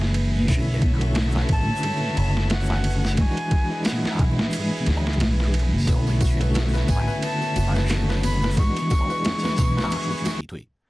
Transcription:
Already playing: F#1 E3 G#3 D4 E4 G#4 B4
0.01 snare
0.14 ride
0.47 B1 D3 A3 B3 C#4 E4 A4 C#5 E5, kick, ride
0.82 kick, ride
1.01 D3 A3 C#4 F#4, ride
1.15 snare, ride
1.36 snare
1.49 A1 A5, kick, ride
1.83 ride
2.17 F#1, ride
2.37 snare
2.50 D3 A3 C#4 F#4 F#5, snare, ride
2.70 snare
2.84 ride
3.05 snare
3.17 E3 G#3 D4 E4 F#4 G#4 G#5, kick, ride
3.37 ride
3.51 kick, ride
3.69 E3 G#3 D4
3.75 B4
3.85 F#5, snare, ride
4.05 snare
4.19 B1, kick, ride
4.39 snare
4.53 ride
4.86 D2, snare, ride
5.07 snare
5.20 B1, snare, ride
5.40 snare
5.54 ride
5.72 F#1
5.87 B1 D3 A3 B3 C#4 E4 A4 C#5 E5, kick, ride, tambourine
6.07 B3, tambourine
6.21 F#4, kick, ride, tambourine
6.40 D3 A3 C#4 F#4 B4, ride, tambourine
6.54 A3, snare, ride, tambourine
6.73 B4, snare, tambourine
6.88 A1 B3 G#5, kick, ride, tambourine
7.07 B4, tambourine
7.22 B3 A5, ride, tambourine
7.41 B3, tambourine
7.56 F#1 F#4, ride, tambourine
7.75 B4, snare, tambourine
7.88 D3 A3 C#4 F#4, snare, ride, tambourine
8.09 B4, snare, tambourine
8.23 B3 B5, ride, tambourine
8.42 B4, snare, tambourine
8.57 E3 G#3 B3 D4 E4 F#4 G#4 C#6, kick, ride, tambourine
8.76 B3, ride, tambourine
8.90 F#4, kick, ride, tambourine
9.08 E3 G#3 D4 B4, tambourine
9.13 B4
9.24 G#3, snare, ride, tambourine
9.43 B4, snare, tambourine
9.58 B1 B3, kick, ride, tambourine
9.77 B4, snare, tambourine
9.90 B3, ride, tambourine
10.10 B3, tambourine
10.25 F#4, snare, ride, tambourine

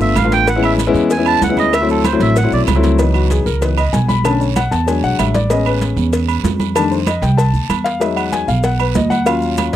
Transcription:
Already playing: A3 B3 D4 F4
0.00 G1 E5, high conga, maracas
0.15 A1 F5, cowbell, high conga, low agogo, short guiro, claves, maracas
0.24 A3 B3 D4 F4
0.32 G5, cowbell, short guiro, maracas
0.47 F#5, cowbell, high conga, low agogo, long guiro, maracas
0.56 G#3 B3 C#4 E4
0.63 E5, high conga, low agogo, claves, maracas
0.78 cowbell, high conga, low agogo, short guiro, maracas
0.87 G#3 B3 C#4 E4
0.94 E2, high conga, short guiro, maracas
1.10 G#5, cowbell, high conga, low agogo, long guiro, maracas
1.17 G#3 B3 C#4 E4
1.26 A5, high conga, low agogo, claves, maracas
1.41 D2 F#5, cowbell, high conga, low timbale, short guiro, maracas
1.49 G#3 B3 C#4 E4
1.57 D#5, high conga, low agogo, short guiro, maracas
1.73 E5, cowbell, high conga, low agogo, long guiro, claves, maracas
1.81 F#3 A3 C4 E4
1.89 A4, high conga, maracas
2.04 C5, cowbell, high conga, low agogo, short guiro, claves, maracas
2.13 F#3 A3 C4 E4
2.20 A1 E5, cowbell, high conga, short guiro, maracas
2.36 F#5, cowbell, high conga, low agogo, long guiro, maracas
2.43 F#3 A3 C4 E4
2.51 B1 D5, high conga, maracas
2.67 C#2, cowbell, high conga, low timbale, low agogo, short guiro, claves, maracas
2.75 F#3 A3 C4 E4
2.83 cowbell, high conga, short guiro, maracas
2.98 E3 F#3 B3 D#4, cowbell, high conga, low agogo, long guiro, maracas
3.14 F#4, high conga, low agogo, claves, maracas
3.30 G#4, cowbell, high conga, low agogo, short guiro, maracas
3.46 C#2 A#4, high conga, short guiro, maracas
3.61 E3 F#3 B3 D#4 B4, cowbell, high conga, low agogo, long guiro, maracas
3.77 D#5, high conga, low agogo, claves, maracas
3.93 B1 G#5, cowbell, high conga, short guiro, maracas
4.09 B5, high conga, low agogo, short guiro, maracas
4.24 D3 A3 C#4 A5, cowbell, high conga, low agogo, long guiro, claves, maracas
4.40 C#5, high conga, maracas
4.56 F#5, cowbell, high conga, low agogo, short guiro, claves, maracas
4.71 E2 A5, cowbell, high conga, short guiro, maracas
4.86 F#3 G#3 D4 G#5, cowbell, high conga, low agogo, long guiro, maracas
5.03 B1 F#5, high conga, maracas
5.18 A1 E5, cowbell, high conga, low agogo, short guiro, claves, maracas
5.34 D5, cowbell, high conga, short guiro, maracas
5.50 G#3 B3 C#4 D#5, cowbell, high conga, low agogo, long guiro, maracas
5.66 B4, high conga, low agogo, claves, maracas
5.81 cowbell, high conga, low agogo, short guiro, maracas
5.96 E2, high conga, short guiro, maracas
6.12 cowbell, high conga, low agogo, long guiro, maracas
6.28 high conga, low agogo, claves, maracas
6.44 F2, cowbell, high conga, low timbale, short guiro, maracas
6.60 high conga, low agogo, short guiro, maracas
6.75 D#3 G3 A3 D4 A5, cowbell, high conga, low agogo, long guiro, claves, maracas
6.91 C5, high conga, maracas
7.07 D#5, cowbell, high conga, low agogo, short guiro, claves, maracas
7.22 C2 G5, cowbell, high conga, short guiro, maracas
7.37 A5, cowbell, high conga, low agogo, long guiro, maracas
7.53 D2, high conga, maracas
7.69 E2, cowbell, high conga, low agogo, short guiro, claves, maracas
7.84 F5, cowbell, short guiro, maracas
8.00 F#3 G#3 D#4 E5, cowbell, high conga, low agogo, long guiro, maracas
8.16 F#5, high conga, low agogo, claves, maracas
8.32 G#5, cowbell, high conga, low agogo, short guiro, maracas
8.48 B1 F5, high conga, short guiro, maracas
8.63 F#5, cowbell, high conga, low agogo, long guiro, maracas
8.79 B4, high conga, low agogo, claves, maracas
8.95 D#2 D#5, cowbell, high conga, low timbale, short guiro, maracas
9.10 F#5, high conga, low agogo, short guiro, maracas
9.25 F#3 C#4 F4 F5, cowbell, high conga, low agogo, long guiro, claves, maracas
9.42 high conga, maracas
9.57 cowbell, high conga, low agogo, short guiro, claves, maracas

